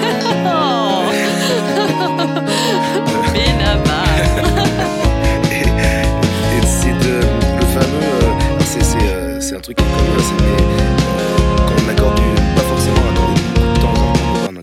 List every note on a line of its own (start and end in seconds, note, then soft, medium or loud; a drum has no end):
0.00 0.30 E3 soft
0.00 0.11 A3 medium
0.00 0.34 A3 medium
0.00 0.10 C#4 medium
0.00 0.11 C#4 medium
0.00 0.12 E4 medium
0.11 0.30 E3 medium
0.11 0.31 A3 medium
0.11 0.21 B3 medium
0.11 0.31 C#4 medium
0.11 0.32 E4 medium
0.21 0.30 C#4 medium
0.30 0.60 A#2 medium
0.30 0.49 F3 medium
0.30 0.61 F3 medium
0.30 0.61 G#3 medium
0.30 0.70 C#4 medium
0.30 0.60 C#4 medium
0.30 0.58 F4 medium
0.51 1.28 F3 medium
0.59 0.89 G#3 soft
0.59 0.90 C#4 medium
0.59 0.89 F4 medium
0.70 1.09 C#4 medium
0.89 1.08 F3 medium
0.89 1.48 G#3 medium
0.89 1.09 G#3 medium
0.89 1.10 C#4 medium
0.89 1.11 F4 medium
1.09 1.47 F3 medium
1.09 1.48 G#3 medium
1.09 1.68 C#4 medium
1.09 1.50 C#4 medium
1.09 1.50 F4 medium
1.29 1.88 F3 medium
1.49 1.67 F3 medium
1.49 1.92 G#3 medium
1.49 1.69 G#3 medium
1.49 1.69 C#4 medium
1.49 1.70 F4 medium
1.68 1.88 F3 medium
1.68 1.88 G#3 medium
1.68 1.88 C#4 medium
1.68 1.89 C#4 medium
1.68 1.89 F4 medium
1.88 2.08 D#3 medium
1.88 2.18 F#3 medium
1.88 2.18 A#3 medium
1.88 2.27 C#4 medium
1.88 2.18 D#4 medium
1.88 2.18 A#4 medium
1.88 2.16 C#5 medium
2.08 2.86 D#3 medium
2.17 2.47 D#4 soft
2.17 2.48 A#4 soft
2.17 2.47 C#5 medium
2.28 2.67 C#4 medium
2.47 2.57 G#3 medium
2.47 2.65 A#3 medium
2.47 2.67 D#4 medium
2.47 2.67 A#4 medium
2.47 2.68 C#5 medium
2.57 3.05 A#3 soft
2.66 3.05 A#3 medium
2.66 3.26 C#4 medium
2.66 3.06 D#4 medium
2.66 3.07 A#4 medium
2.66 3.08 C#5 medium
2.87 3.45 D#3 medium
3.06 3.24 A#3 medium
3.06 3.50 A#3 medium
3.06 3.25 D#4 medium
3.06 3.26 A#4 medium
3.06 3.27 C#5 medium
3.06 snare soft
3.25 3.46 A#3 medium
3.25 4.05 C#4 medium
3.25 3.46 D#4 medium
3.25 3.47 A#4 medium
3.25 3.47 C#5 medium
3.25 mid tom medium
3.37 floor tom medium
3.45 3.93 C#2 loud
3.45 3.75 C#3 medium
3.45 5.03 D#3 medium
3.45 3.76 F3 medium
3.45 3.76 G#3 medium
3.45 3.76 D#4 medium
3.45 3.84 F4 medium
3.45 3.74 F4 medium
3.45 kick medium
3.45 closed hi-hat medium
3.66 4.43 G#3 medium
3.66 kick medium
3.66 closed hi-hat medium
3.75 4.04 G#3 soft
3.75 4.05 D#4 medium
3.75 4.05 F4 medium
3.85 4.24 F4 medium
3.85 snare loud
3.85 closed hi-hat medium
4.04 4.23 C#2 medium
4.04 4.23 F3 medium
4.04 4.24 G#3 medium
4.04 4.63 D#4 medium
4.04 4.25 D#4 medium
4.04 4.26 F4 medium
4.04 kick medium
4.04 closed hi-hat medium
4.24 4.42 G#1 medium
4.24 4.63 F3 medium
4.24 4.64 G#3 medium
4.24 4.65 D#4 medium
4.24 4.83 F4 medium
4.24 4.65 F4 medium
4.24 kick medium
4.24 closed hi-hat medium
4.45 4.79 A#1 medium
4.45 5.08 G#3 medium
4.45 kick medium
4.45 closed hi-hat medium
4.64 4.82 F3 medium
4.64 4.83 G#3 medium
4.64 5.04 D#4 medium
4.64 4.85 D#4 medium
4.64 4.85 F4 medium
4.64 snare loud
4.64 closed hi-hat medium
4.83 5.04 F3 medium
4.83 5.04 G#3 medium
4.83 5.05 D#4 medium
4.83 5.08 F4 medium
4.83 5.05 F4 medium
4.83 open hi-hat medium
5.04 5.51 A1 medium
5.04 5.34 A2 medium
5.04 5.23 E3 medium
5.04 5.34 E3 medium
5.04 5.34 A3 medium
5.04 5.43 C#4 medium
5.04 5.34 C#4 medium
5.04 5.32 E4 medium
5.04 kick medium
5.04 closed hi-hat medium
5.24 6.02 E3 medium
5.24 kick medium
5.24 snare soft
5.24 closed hi-hat medium
5.34 5.63 A3 soft
5.34 5.64 C#4 medium
5.34 5.63 E4 medium
5.43 5.83 C#4 medium
5.43 snare loud
5.43 closed hi-hat medium
5.63 5.81 A1 medium
5.63 5.81 E3 medium
5.63 6.22 A3 medium
5.63 5.83 A3 medium
5.63 5.83 C#4 medium
5.63 5.84 E4 medium
5.63 kick medium
5.63 closed hi-hat medium
5.83 6.00 E2 medium
5.83 6.21 E3 medium
5.83 6.22 A3 medium
5.83 6.43 C#4 medium
5.83 6.24 C#4 medium
5.83 6.24 E4 medium
5.83 kick medium
5.83 closed hi-hat medium
6.03 6.20 A2 medium
6.03 6.62 E3 medium
6.03 kick medium
6.03 closed hi-hat medium
6.22 6.40 F#2 medium
6.22 6.41 E3 medium
6.22 6.67 A3 medium
6.22 6.42 A3 medium
6.22 6.43 C#4 medium
6.22 6.44 E4 medium
6.22 snare loud
6.22 closed hi-hat medium
6.42 6.59 G#1 medium
6.42 6.62 E3 medium
6.42 6.63 A3 medium
6.42 6.63 C#4 medium
6.42 6.62 C#4 medium
6.42 6.64 E4 medium
6.42 open hi-hat medium
6.62 7.10 A#1 medium
6.62 6.92 A#2 medium
6.62 6.92 F3 medium
6.62 6.82 F3 medium
6.62 6.93 G#3 medium
6.62 7.02 C#4 medium
6.62 6.92 C#4 medium
6.62 6.90 F4 medium
6.62 kick loud
6.62 closed hi-hat medium
6.82 7.61 F3 medium
6.82 kick medium
6.82 closed hi-hat medium
6.92 7.21 G#3 medium
6.92 7.22 C#4 medium
6.92 7.22 F4 medium
7.02 7.42 C#4 medium
7.02 snare loud
7.02 closed hi-hat medium
7.21 7.39 A#1 medium
7.21 7.40 F3 medium
7.21 7.41 G#3 medium
7.21 7.80 G#3 medium
7.21 7.42 C#4 medium
7.21 7.43 F4 medium
7.21 kick medium
7.21 closed hi-hat medium
7.41 7.59 F2 medium
7.41 7.79 F3 medium
7.41 7.80 G#3 medium
7.41 8.01 C#4 medium
7.41 7.82 C#4 medium
7.41 7.82 F4 medium
7.41 kick medium
7.41 closed hi-hat medium
7.61 7.95 F2 medium
7.61 8.21 F3 medium
7.61 kick medium
7.61 closed hi-hat medium
7.81 7.99 F3 medium
7.81 8.00 G#3 medium
7.81 8.25 G#3 medium
7.81 8.01 C#4 medium
7.81 8.02 F4 medium
7.81 snare loud
7.81 closed hi-hat medium
8.00 8.20 F3 medium
8.00 8.21 G#3 medium
8.00 8.22 C#4 medium
8.00 8.21 C#4 medium
8.00 8.22 F4 medium
8.00 open hi-hat medium
8.21 8.68 F#1 medium
8.21 8.40 D#3 medium
8.21 8.50 F#3 medium
8.21 8.51 A#3 medium
8.21 8.60 C#4 medium
8.21 8.51 D#4 medium
8.21 8.50 A#4 medium
8.21 8.48 C#5 medium
8.21 kick medium
8.21 closed hi-hat medium
8.40 9.04 D#3 medium
8.40 kick medium
8.40 snare soft
8.40 closed hi-hat medium
8.49 8.80 D#4 soft
8.49 8.81 A#4 medium
8.49 8.80 C#5 medium
8.60 9.54 C#4 medium
8.60 snare loud
8.60 closed hi-hat medium
8.80 8.97 F#1 medium
8.80 9.00 A#3 medium
8.80 9.04 A#3 medium
8.80 9.01 D#4 medium
8.80 9.01 A#4 medium
8.80 9.02 C#5 medium
8.80 kick medium
8.80 closed hi-hat medium
9.00 kick loud
9.00 crash medium
9.77 10.26 C#2 medium
9.77 10.09 C#3 medium
9.77 10.19 F3 medium
9.77 10.09 F3 medium
9.77 10.09 G#3 medium
9.77 12.52 C#4 medium
9.77 10.09 C#4 medium
9.77 12.52 F4 medium
9.77 10.08 F4 medium
9.77 12.52 G#4 medium
9.77 12.52 C5 medium
9.77 10.07 C5 medium
9.77 kick loud
9.77 crash medium
9.98 10.38 G#3 medium
9.98 kick medium
9.98 snare soft
9.98 ride medium
10.09 10.37 G#3 medium
10.09 10.39 C#4 medium
10.09 10.39 F4 medium
10.09 10.39 C5 medium
10.19 10.58 F3 medium
10.19 snare loud
10.19 ride medium
10.38 10.56 C#2 loud
10.38 10.77 G#3 medium
10.38 11.17 G#3 medium
10.38 10.79 C#4 medium
10.38 10.80 F4 medium
10.38 10.80 C5 medium
10.38 kick medium
10.38 ride medium
10.58 10.75 G#1 loud
10.58 10.98 F3 medium
10.58 kick loud
10.58 ride medium
10.78 11.12 C2 medium
10.78 10.97 G#3 medium
10.78 12.36 C4 medium
10.78 10.98 C#4 medium
10.78 10.99 F4 medium
10.78 11.00 C5 medium
10.78 kick medium
10.78 ride medium
10.98 11.37 F3 medium
10.98 11.28 G#3 medium
10.98 11.29 C#4 medium
10.98 11.28 F4 medium
10.98 11.26 C5 medium
10.98 snare loud
10.98 ride medium
11.18 11.57 G#3 medium
11.18 open hi-hat medium
11.18 ride medium
11.28 11.37 G#3 soft
11.28 11.37 C#4 soft
11.28 11.38 F4 medium
11.28 11.38 C5 medium
11.37 11.85 C#2 loud
11.37 11.67 C#3 medium
11.37 11.77 F3 medium
11.37 11.67 F3 medium
11.37 11.68 G#3 medium
11.37 11.68 C#4 medium
11.37 11.67 F4 medium
11.37 11.66 C5 medium
11.37 kick loud
11.37 hi-hat pedal medium
11.37 ride medium
11.58 11.96 G#3 medium
11.58 kick medium
11.58 ride medium
11.67 11.96 G#3 soft
11.67 11.97 C#4 medium
11.67 11.98 F4 medium
11.67 11.97 C5 medium
11.77 12.16 F3 medium
11.77 snare loud
11.77 ride medium
11.97 12.17 C#2 medium
11.97 12.35 G#3 medium
11.97 12.75 G#3 medium
11.97 12.37 C#4 medium
11.97 12.38 F4 medium
11.97 12.38 C5 medium
11.97 kick loud
11.97 ride medium
12.17 12.34 G#1 loud
12.17 12.56 F3 medium
12.17 kick loud
12.17 ride medium
12.36 12.57 D#2 medium
12.36 12.55 G#3 medium
12.36 13.00 C4 medium
12.36 12.56 C#4 medium
12.36 12.57 F4 medium
12.36 12.57 C5 medium
12.36 kick medium
12.36 ride medium
12.56 12.73 C#2 medium
12.56 12.96 F3 medium
12.56 12.86 G#3 medium
12.56 12.94 C#4 medium
12.56 12.86 C#4 medium
12.56 12.95 F4 medium
12.56 12.85 F4 medium
12.56 12.96 G#4 medium
12.56 12.96 C5 medium
12.56 12.85 C5 medium
12.56 snare loud
12.56 ride medium
12.76 12.93 F1 medium
12.76 13.00 G#3 medium
12.76 open hi-hat medium
12.76 ride medium
12.86 12.96 G#3 soft
12.86 12.96 C#4 medium
12.86 12.96 F4 medium
12.86 12.96 C5 medium
12.95 13.43 F#1 loud
12.95 13.36 F3 medium
12.95 13.26 F#3 medium
12.95 14.47 F#3 medium
12.95 13.26 A#3 medium
12.95 14.47 C#4 medium
12.95 13.26 C#4 medium
12.95 14.47 F4 medium
12.95 13.26 F4 medium
12.95 14.47 A#4 medium
12.95 13.24 A#4 loud
12.95 kick loud
12.95 hi-hat pedal medium
12.95 ride medium
13.16 13.55 A#3 medium
13.16 kick medium
13.16 snare soft
13.16 ride medium
13.25 13.55 C#4 medium
13.25 13.56 F4 medium
13.25 13.55 A#4 medium
13.36 13.75 F3 medium
13.36 snare loud
13.36 ride medium
13.55 13.73 F#1 medium
13.55 13.93 A#3 medium
13.55 14.34 A#3 medium
13.55 13.95 C#4 medium
13.55 13.96 F4 medium
13.55 13.96 A#4 medium
13.55 kick loud
13.55 ride medium
13.75 13.92 C#2 loud
13.75 14.15 F3 medium
13.75 kick medium
13.75 ride medium
13.95 14.29 C#2 medium
13.95 14.13 A#3 medium
13.95 14.47 C#4 medium
13.95 14.15 C#4 medium
13.95 14.15 F4 medium
13.95 14.16 A#4 medium
13.95 kick medium
13.95 ride medium
14.14 14.47 F3 medium
14.14 14.44 A#3 medium
14.14 14.45 C#4 medium
14.14 14.44 F4 medium
14.14 14.43 A#4 medium
14.14 snare loud
14.14 ride medium
14.35 14.47 A#3 medium
14.35 open hi-hat medium
14.35 ride medium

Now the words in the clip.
Oh de- Benabar et, et- et c'est de le fameux. euh, alors c'est c'est euh, c'est un truc qui est connu, hein, c'est mais euh, on accorde du, pas forcément accorder beaucoup de temps aux enfants, on peut pas,